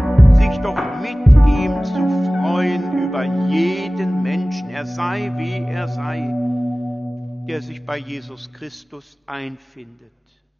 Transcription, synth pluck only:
0, 0, Header, 1, 2, 480
1, 0, Start_track
1, 0, Key_signature, 2, "minor"
1, 0, Tempo, 392157
1, 1905, Time_signature, 4, 2, 24, 8
1, 12058, End_track
2, 0, Start_track
2, 0, Title_t, "Synth pluck"
2, 0, Program_c, 0, 84
2, 0, Note_on_c, 0, 54, 94
2, 0, Note_on_c, 0, 62, 73
2, 0, Note_on_c, 0, 78, 85
2, 225, Note_off_c, 0, 78, 0
2, 227, Note_on_c, 0, 59, 74
2, 451, Note_off_c, 0, 62, 0
2, 466, Note_on_c, 0, 62, 79
2, 943, Note_on_c, 0, 78, 84
2, 1184, Note_off_c, 0, 54, 0
2, 1426, Note_off_c, 0, 59, 0
2, 1650, Note_off_c, 0, 62, 0
2, 1664, Note_on_c, 0, 62, 81
2, 1904, Note_off_c, 0, 62, 0
2, 1904, Note_off_c, 0, 78, 0
2, 1904, Note_on_c, 0, 54, 89
2, 2144, Note_on_c, 0, 57, 73
2, 2384, Note_on_c, 0, 61, 79
2, 2863, Note_on_c, 0, 78, 81
2, 3104, Note_off_c, 0, 54, 0
2, 3344, Note_off_c, 0, 57, 0
2, 3569, Note_off_c, 0, 61, 0
2, 3584, Note_on_c, 0, 61, 72
2, 4064, Note_off_c, 0, 78, 0
2, 4784, Note_off_c, 0, 61, 0
2, 12058, End_track
0, 0, End_of_file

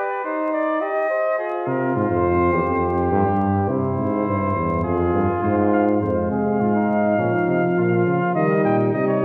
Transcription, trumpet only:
0, 0, Header, 1, 2, 480
1, 0, Start_track
1, 0, Key_signature, -4, "minor"
1, 0, Tempo, 573614
1, 1161, Time_signature, 4, 2, 24, 8
1, 3089, Tempo, 582524
1, 7663, End_track
2, 0, Start_track
2, 0, Title_t, "Trumpet"
2, 0, Program_c, 0, 56
2, 0, Note_on_c, 0, 71, 85
2, 207, Note_on_c, 0, 72, 95
2, 220, Note_off_c, 0, 71, 0
2, 437, Note_off_c, 0, 72, 0
2, 442, Note_on_c, 0, 74, 84
2, 673, Note_off_c, 0, 74, 0
2, 678, Note_on_c, 0, 75, 91
2, 1149, Note_off_c, 0, 75, 0
2, 1158, Note_on_c, 0, 68, 82
2, 1399, Note_on_c, 0, 70, 70
2, 1411, Note_off_c, 0, 68, 0
2, 1639, Note_off_c, 0, 70, 0
2, 1644, Note_on_c, 0, 72, 94
2, 2834, Note_off_c, 0, 72, 0
2, 3084, Note_on_c, 0, 72, 84
2, 4010, Note_off_c, 0, 72, 0
2, 4033, Note_on_c, 0, 68, 78
2, 4510, Note_off_c, 0, 68, 0
2, 4519, Note_on_c, 0, 72, 72
2, 4629, Note_off_c, 0, 72, 0
2, 4764, Note_on_c, 0, 77, 73
2, 4873, Note_off_c, 0, 77, 0
2, 5002, Note_on_c, 0, 77, 69
2, 6897, Note_off_c, 0, 77, 0
2, 6925, Note_on_c, 0, 75, 87
2, 7164, Note_off_c, 0, 75, 0
2, 7172, Note_on_c, 0, 79, 82
2, 7280, Note_off_c, 0, 79, 0
2, 7414, Note_on_c, 0, 75, 89
2, 7525, Note_off_c, 0, 75, 0
2, 7530, Note_on_c, 0, 73, 73
2, 7663, Note_off_c, 0, 73, 0
2, 7663, End_track
0, 0, End_of_file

